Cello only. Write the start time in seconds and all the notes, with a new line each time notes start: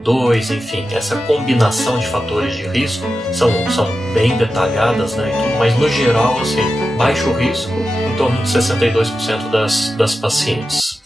0.05 A2
0.69 G#2
1.33 A2
1.97 E2
2.60 F#2
3.23 F2
3.86 F#2
4.49 C#2
5.12 C#2
5.74 C#2
6.37 D2
7.00 E2
7.64 F#2
8.29 G2
8.97 A2
10.30 D3